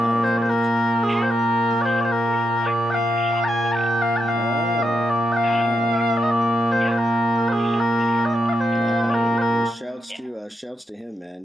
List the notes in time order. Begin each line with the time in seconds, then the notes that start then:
Already playing: A#2 A#3 D5
0.24 C5
0.37 D5
0.42 C5
0.49 A#4
1.03 G#4
1.22 C5
1.31 A#4
1.81 C5 D5
2.01 D5
2.05 C5
2.12 A#4
2.66 D5
2.90 F5 G5
3.44 G#5 A#5
3.72 G5 A#5
4.02 F5
4.16 G5 A5
4.28 F5
4.83 D#5
5.10 D5
5.32 G5
5.36 F5
6.17 D5
6.23 D#5
6.31 D5
6.72 C5
6.88 C5 D5
6.98 A#4
7.48 C5
7.52 G#4
7.80 A#4
8.25 D#5
8.34 D5
8.49 F5
8.53 D5
8.60 C5
9.09 D5
9.14 A#4
9.38 A#4 C5